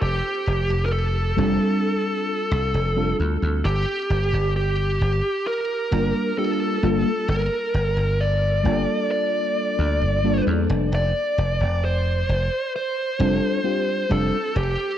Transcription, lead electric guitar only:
0.02 0.85 G4 medium
0.85 0.92 A#4 medium
0.92 3.16 A4 medium
3.65 4.52 G4 medium
4.56 5.47 G4 medium
5.47 6.38 A#4 medium
6.38 7.29 A4 medium
7.29 8.23 A#4 loud
8.21 9.10 D5 loud
9.11 10.43 D5 medium
10.95 11.85 D5 loud
11.85 12.71 C5 loud
12.76 14.16 C5 loud
14.11 14.53 A4 medium
14.57 14.97 G4 medium

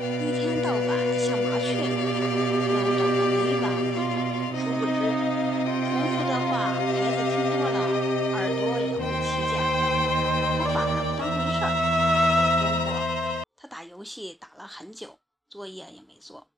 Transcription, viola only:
0.00 1.74 B4 loud
1.72 3.98 G4 loud
3.97 4.53 F4 medium
4.54 5.68 D#4 loud
5.67 6.79 F4 loud
6.80 8.49 G4 loud
8.47 9.01 A#4 medium
9.02 10.67 C5 loud
10.65 11.22 D5 loud
11.21 12.91 E5 loud
12.91 13.44 C5 loud

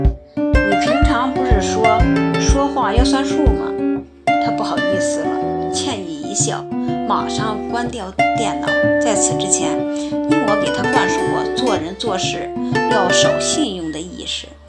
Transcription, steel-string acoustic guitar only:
0.05 0.50 D2 medium
0.37 1.02 D4 medium
0.55 0.99 D3 medium
0.85 1.98 C4 medium
1.03 1.48 A2 medium
1.03 1.98 D4 medium
1.36 1.99 F#4 medium
1.51 1.83 F#2 medium
1.83 2.00 G2 medium
1.99 2.45 A2 medium
1.99 2.48 E3 medium
1.99 2.81 G3 medium
1.99 2.31 C#4 medium
1.99 3.29 G4 medium
2.32 2.97 C#4 medium
2.49 2.94 E3 medium
2.82 3.96 G3 medium
2.98 3.43 E2 medium
2.98 3.77 C#4 medium
3.30 3.94 G4 medium
3.47 3.92 E3 medium
3.78 3.93 C#4 medium
3.96 4.41 D2 medium
4.29 4.92 D4 medium
4.45 4.90 D3 medium
4.77 5.89 C4 medium
4.92 5.38 A2 medium
4.92 6.23 D4 medium
5.24 5.88 F#4 medium
5.41 5.73 E2 medium
5.73 5.90 F#2 medium
5.90 6.36 G2 medium
6.23 6.87 F4 medium
6.40 6.85 D3 medium
6.71 7.84 B3 medium
6.88 7.33 D3 medium
6.88 7.68 F4 medium
7.20 7.84 G4 medium
7.38 7.83 D3 medium
7.69 7.84 F4 medium
7.86 8.31 D2 medium
8.18 8.83 D4 medium
8.35 8.80 D3 medium
8.66 9.79 C4 soft
8.83 9.28 A2 medium
8.83 9.61 D4 medium
9.15 9.79 F#4 medium
9.31 9.77 D3 medium
9.62 10.11 D4 medium
9.78 10.25 D2 medium
10.12 10.77 D4 medium
10.29 10.74 D3 medium
10.61 11.74 C4 soft
10.77 11.23 A2 medium
10.77 10.93 B3 medium
10.93 11.57 D4 medium
11.08 11.18 E4 medium
11.18 11.76 F#4 medium
11.26 11.72 D3 medium
11.57 11.66 B3 medium
11.66 11.75 D4 medium
11.75 12.21 G2 medium
12.07 12.72 F4 medium
12.23 12.69 D3 medium
12.56 13.64 B3 soft
12.71 13.17 D3 medium
12.71 13.52 F4 medium
13.05 13.64 G4 medium
13.22 13.64 D3 medium
13.53 13.64 F4 medium

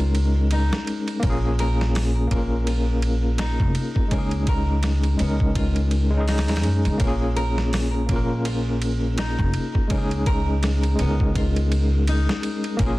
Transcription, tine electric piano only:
0.00 1.25 G#3 medium
0.00 1.23 C#4 medium
0.00 1.26 D#4 medium
0.00 1.25 G#4 loud
0.00 1.23 A#4 medium
1.20 2.26 A#3 medium
1.20 2.28 C#4 medium
1.26 2.30 F4 medium
1.26 2.31 G#4 loud
2.27 4.07 A#3 medium
2.27 4.08 C#4 medium
2.34 4.10 F4 medium
2.34 4.12 A#4 medium
4.08 5.15 G#3 medium
4.08 5.17 C#4 medium
4.15 5.18 D#4 medium
4.15 5.20 G#4 medium
5.17 6.08 G#3 medium
5.17 6.09 C#4 medium
5.23 6.11 D#4 medium
5.23 6.13 A#4 medium
6.10 6.96 G#3 medium
6.10 6.98 C#4 medium
6.17 6.99 D#4 medium
6.17 7.01 G#4 loud
6.98 8.04 A#3 medium
6.98 8.06 C#4 medium
7.04 8.08 F4 medium
7.04 8.09 G#4 loud
8.06 9.85 A#3 medium
8.06 9.87 C#4 medium
8.13 9.88 F4 medium
8.13 9.90 A#4 medium
9.88 10.94 G#3 medium
9.88 10.96 C#4 medium
9.94 10.97 D#4 medium
9.94 10.99 G#4 loud
10.95 12.74 G#3 medium
10.95 12.76 C#4 medium
11.02 12.78 D#4 medium
11.02 12.79 A#4 medium
12.77 12.99 A#3 medium
12.77 12.99 C#4 medium
12.83 12.99 F4 medium
12.83 12.99 G#4 loud

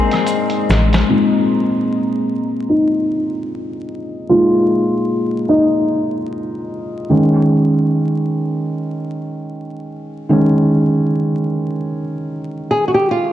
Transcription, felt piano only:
0.00 1.04 G#3 medium
0.00 1.02 A#3 medium
0.00 1.05 C4 medium
0.00 1.09 D#4 medium
0.00 1.08 A#4 medium
1.09 1.65 A#2 soft
1.09 1.66 G#3 soft
1.09 2.65 C4 medium
1.09 1.66 D#4 medium
2.69 4.29 D#4 medium
4.29 7.05 A#2 soft
4.29 7.06 G#3 soft
4.29 5.47 D#4 medium
4.29 5.53 F4 loud
5.49 7.05 D#4 medium
7.09 10.25 D#3 soft
7.09 10.25 G#3 soft
7.09 10.26 C#4 medium
10.29 13.32 D#3 soft
10.29 13.32 G#3 soft
10.29 13.32 C#4 medium

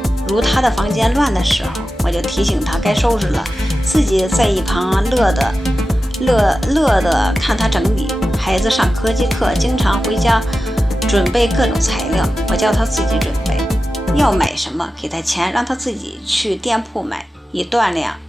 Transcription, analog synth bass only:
0.04 0.13 A1 loud
0.42 0.72 A1 medium
0.78 0.87 E1 medium
1.02 1.11 A1 loud
1.26 1.57 A1 medium
1.64 1.72 A1 medium
2.00 2.09 A1 loud
2.37 2.67 A1 medium
2.73 2.82 E1 medium
2.97 3.06 A1 loud
3.22 3.53 A1 medium
3.59 3.89 A1 loud
3.95 4.04 A1 loud
4.32 4.62 A1 medium
4.68 4.77 E1 medium
4.92 5.01 A1 loud
5.17 5.48 A1 medium
5.54 5.84 A1 loud
5.90 5.99 A1 loud
6.27 6.57 A1 medium
6.63 6.72 E1 medium
6.87 6.96 A1 loud
7.12 7.43 A1 medium
7.49 7.79 A1 loud
7.85 7.94 A1 loud
8.22 8.53 A1 medium
8.58 8.67 E1 medium
8.83 8.91 A1 loud
9.07 9.38 A1 medium
9.44 9.74 A1 loud
9.80 9.89 A1 loud
10.17 10.48 A1 medium
10.53 10.62 E1 medium
10.78 10.87 A1 loud
11.02 11.33 A1 medium
11.39 11.70 A1 loud
11.75 11.84 A1 loud
12.12 12.43 A1 medium
12.48 12.57 E1 medium
12.73 12.82 A1 loud
12.97 13.28 A1 medium
13.34 13.65 A1 loud
13.70 13.79 A1 loud
14.08 14.38 A1 medium
14.43 14.47 E1 loud

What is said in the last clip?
如他的房间乱的时候，我就提醒他该收拾了，自己在一旁乐的乐乐的看他整理。孩子上科技课，经常回家准备各种材料，我叫他自己准备，要买什么给他钱，让他自己去店铺买，以锻炼。